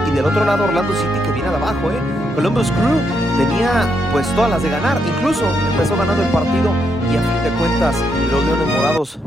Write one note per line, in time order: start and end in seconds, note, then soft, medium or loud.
0.00 0.25 F#1 medium
0.00 0.25 F#2 medium
0.00 0.26 C#3 medium
0.00 0.23 C#4 soft
0.00 0.24 A4 medium
0.06 0.25 C#4 soft
0.06 0.25 A4 medium
0.06 0.25 A5 medium
0.24 1.37 G#1 medium
0.24 1.37 G#2 medium
0.24 0.77 G#2 medium
0.24 0.78 G#2 medium
0.24 0.42 G#3 medium
0.24 0.78 C#4 medium
0.24 0.42 F4 medium
0.24 0.77 G#4 medium
0.24 0.42 F5 medium
0.24 0.81 F5 medium
0.43 0.62 C#4 medium
0.43 0.62 G#4 medium
0.43 0.62 G#5 medium
0.61 0.81 G#3 soft
0.61 0.81 F4 medium
0.61 0.82 F5 medium
0.80 1.38 G#2 medium
0.80 1.39 C4 medium
0.80 0.98 D#4 soft
0.80 0.98 G#4 medium
0.80 1.40 G#4 medium
0.80 1.38 D#5 medium
0.80 0.99 C6 medium
1.00 1.19 C4 soft
1.00 1.20 C5 soft
1.00 1.20 G#5 soft
1.19 1.39 D#4 soft
1.19 1.39 G#4 soft
1.19 1.39 C6 soft
1.39 2.37 C#2 soft
1.39 2.35 G#2 soft
1.39 1.45 C#3 soft
1.39 1.94 C#3 medium
1.39 1.57 G#3 soft
1.39 2.35 C#4 soft
1.39 1.57 F4 soft
1.39 2.36 F4 soft
1.39 2.35 C#5 medium
1.39 1.58 F5 soft
1.46 1.52 C#3 soft
1.54 1.60 C#3 soft
1.58 1.68 C#3 soft
1.58 1.78 C#4 soft
1.58 1.78 G#4 soft
1.58 1.79 G#5 soft
1.69 1.76 C#3 soft
1.77 1.84 C#3 soft
1.77 1.98 G#3 soft
1.77 1.98 F4 soft
1.77 1.98 F5 soft
1.85 1.92 C#3 soft
1.93 2.00 C#3 soft
1.93 2.15 C#3 soft
1.98 2.08 C#3 soft
1.98 2.18 C#4 soft
1.98 2.17 G#4 soft
1.98 2.18 G#5 soft
2.09 2.15 C#3 medium
2.15 2.23 C#3 medium
2.15 2.37 D#3 soft
2.15 2.36 G#3 soft
2.15 2.34 F4 soft
2.15 2.36 F5 soft
2.24 2.31 C#3 medium
2.32 2.39 C#3 medium
2.32 2.55 F3 soft
2.32 2.54 D#4 soft
2.37 2.48 C#3 medium
2.37 2.57 C#4 soft
2.37 2.56 G#4 soft
2.37 2.45 D#5 soft
2.37 2.56 G#5 soft
2.55 3.06 A#1 medium
2.55 3.08 A#2 medium
2.55 3.06 A#2 medium
2.55 2.74 F3 medium
2.55 4.76 A#3 medium
2.55 2.74 A#3 soft
2.55 4.76 C#4 medium
2.55 2.74 C#4 soft
2.55 3.13 F4 medium
2.55 3.11 F5 medium
2.75 2.93 F3 soft
2.75 2.94 A#3 soft
2.75 2.93 A#3 soft
2.75 2.94 F4 soft
2.93 3.11 F3 soft
2.93 3.11 A#3 soft
2.93 3.12 C#4 soft
3.10 3.62 A#1 medium
3.10 3.61 A#2 medium
3.10 3.30 F3 soft
3.10 3.30 A#3 soft
3.10 3.31 A#3 soft
3.10 3.30 F4 soft
3.10 3.52 A#4 medium
3.10 3.49 A#5 medium
3.31 3.49 F3 soft
3.31 3.49 A#3 soft
3.31 3.49 C#4 soft
3.49 3.69 F3 soft
3.49 3.68 A#3 soft
3.49 3.68 F4 medium
3.49 3.69 G#4 medium
3.49 3.68 G#5 medium
3.68 4.18 F#1 medium
3.68 4.17 F#2 medium
3.68 3.86 F#3 soft
3.68 3.86 A#3 soft
3.68 3.86 C#4 soft
3.68 4.27 F#4 medium
3.68 4.24 F#5 medium
3.87 4.04 F#3 soft
3.87 4.06 A#3 soft
3.87 4.05 A#3 soft
3.87 4.06 F#4 soft
4.05 4.24 F#3 soft
4.05 4.24 A#3 soft
4.05 4.25 C#4 soft
4.24 4.73 F#1 medium
4.24 4.74 F#2 medium
4.24 4.43 F#3 soft
4.24 4.43 A#3 soft
4.24 4.61 C#4 medium
4.24 4.43 F#4 soft
4.24 4.59 C#5 medium
4.42 4.60 F#3 soft
4.42 4.60 A#3 soft
4.42 4.60 C#4 soft
4.60 4.80 F#3 soft
4.60 4.79 A#3 soft
4.60 4.82 C#4 medium
4.60 4.80 F#4 soft
4.60 4.79 C#5 medium
4.79 5.28 G1 medium
4.79 5.29 G2 medium
4.79 4.97 G3 soft
4.79 6.42 A#3 medium
4.79 4.97 A#3 soft
4.79 4.97 D#4 soft
4.79 5.37 D#4 medium
4.79 5.89 D#4 medium
4.79 5.35 D#5 medium
4.99 5.16 G3 soft
4.99 5.17 A#3 soft
4.99 5.16 A#3 soft
4.99 5.17 G4 soft
5.17 5.35 G3 soft
5.17 5.35 A#3 soft
5.17 5.35 D#4 soft
5.34 5.85 G1 medium
5.34 5.84 G2 medium
5.34 5.53 G3 soft
5.34 5.53 A#3 soft
5.34 5.53 G4 soft
5.34 5.72 A#4 medium
5.34 5.72 A#5 medium
5.54 5.71 G3 soft
5.54 5.71 A#3 soft
5.54 5.71 D#4 soft
5.71 5.91 G3 soft
5.71 5.88 A#3 soft
5.71 5.89 A#3 soft
5.71 5.90 G4 soft
5.71 5.90 G#4 medium
5.71 5.91 G#5 medium
5.89 6.39 F1 medium
5.89 6.39 F2 medium
5.89 6.07 A#3 soft
5.89 6.08 A#3 soft
5.89 6.07 C4 soft
5.89 7.01 C4 medium
5.89 6.30 F4 medium
5.89 6.45 F5 medium
6.09 6.28 F3 soft
6.09 6.25 A#3 soft
6.09 6.25 C4 soft
6.09 6.27 C4 soft
6.26 6.45 A#3 soft
6.26 6.42 C4 soft
6.44 6.94 F1 medium
6.44 6.94 F2 medium
6.44 6.63 A3 soft
6.44 7.01 A3 medium
6.44 6.61 C4 soft
6.44 6.82 C4 medium
6.44 6.62 F4 soft
6.44 6.82 C5 medium
6.63 6.82 F3 soft
6.63 6.81 C4 medium
6.63 6.82 C4 soft
6.63 6.81 F4 soft
6.81 7.00 A3 soft
6.81 7.01 C4 medium
6.81 7.00 F4 soft
6.98 7.50 A#1 medium
6.98 7.50 A#2 medium
6.98 7.17 A#3 medium
6.98 8.11 A#3 medium
6.98 7.17 C#4 medium
6.98 8.12 C#4 medium
6.98 7.57 F4 medium
6.98 7.53 F5 medium
7.17 7.37 F3 soft
7.17 7.37 A#3 soft
7.17 7.37 C#4 medium
7.17 7.36 F4 soft
7.37 7.56 A#3 soft
7.37 7.56 C#4 soft
7.55 8.05 A#1 medium
7.55 8.05 A#2 medium
7.55 7.75 F3 medium
7.55 7.74 A#3 medium
7.55 7.75 C#4 soft
7.55 7.74 F4 medium
7.55 7.95 A#4 medium
7.55 7.93 A#5 medium
7.72 7.92 A#3 medium
7.72 7.91 C#4 medium
7.91 8.12 F3 medium
7.91 8.11 A#3 medium
7.91 8.12 C#4 soft
7.91 8.11 F4 medium
7.91 8.13 G#4 medium
7.91 8.11 G#5 medium
8.11 8.61 A#1 medium
8.11 8.60 A#2 medium
8.11 8.29 G#3 medium
8.11 8.98 G#3 medium
8.11 8.28 C#4 medium
8.11 8.98 F#4 medium
8.11 8.67 A#4 medium
8.11 8.66 A#5 medium
8.28 8.49 F#3 medium
8.28 8.48 A#3 soft
8.28 8.48 F#4 soft
8.47 8.67 G#3 soft
8.47 8.66 C#4 soft
8.66 8.98 A#1 medium
8.66 8.98 A#2 medium
8.66 8.86 F#3 soft
8.66 8.86 A#3 medium
8.66 8.86 F#4 medium
8.66 8.98 D#5 medium
8.66 8.98 D#6 medium
8.85 8.98 G#3 soft
8.85 8.98 C#4 soft